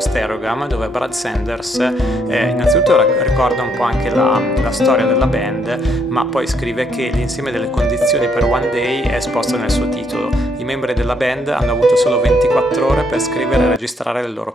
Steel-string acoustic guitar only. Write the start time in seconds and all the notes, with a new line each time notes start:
Already playing: G4
0.05 G2 F4
0.46 F4
0.70 G2
1.10 F4
1.34 G2
1.74 B3
2.00 A2
2.41 B2
2.64 C3 D5
2.86 C5
3.05 E4 A#4
3.30 C3 G4
3.50 A#4
3.68 G3
3.74 G4
3.94 C3 D4
4.15 C4
4.33 G3 D4
4.58 C3 C#4
4.80 C4
4.97 G3 C4
5.22 C3 E3
5.63 E3
5.88 C3
6.29 E4
6.54 C3
6.89 A#3
7.14 C3
7.53 C4
7.78 G3 D5
8.01 D5
8.18 F4 A#4
8.41 G3 G4
8.63 A#4
8.84 G4
9.05 G3 D4
9.27 D4
9.46 B3 D4
9.70 G3 D4
9.92 D4
10.09 B3 D4
10.32 D3
10.98 D3
11.37 D5
11.59 D3 D5
11.82 B4
12.00 F#4
12.06 D5
12.25 D3 B4
12.50 A4
12.71 E4
12.91 D3 A4
13.13 E4
13.36 D4
13.52 D3 B3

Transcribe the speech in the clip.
Stereogam dove Brad Sanders eh, innanzitutto ricorda un po' anche la, la storia della band ma poi scrive che l'insieme delle condizioni per One Day è esposto nel suo titolo. I membri della band hanno avuto solo 24 ore per scrivere e registrare le loro